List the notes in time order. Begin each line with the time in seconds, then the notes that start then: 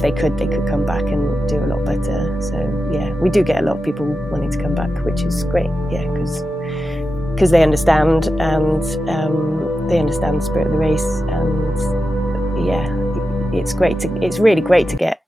Already playing: G1 B2 G3 D4 E4 B4 D5
3.88 G1 C3
4.07 F3
5.09 A4
6.55 G1
6.98 E4
7.04 G3
7.74 B4
9.19 G1 B2
11.04 D4
14.49 G1 C3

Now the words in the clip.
they could, they could come back and do a lot better. So yeah, we do get a lot of people wanting to come back, which is great. Yeah, because because they understand and um, they understand the spirit of the race and yeah it's great to it's really great to get